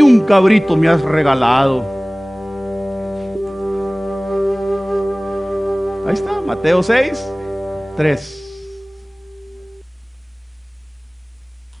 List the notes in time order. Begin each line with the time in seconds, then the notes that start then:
Already playing: G2 G3 G4
3.35 G2 G3 G4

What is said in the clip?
un cabrito me has regalado. Ahí está, Mateo 6, 3.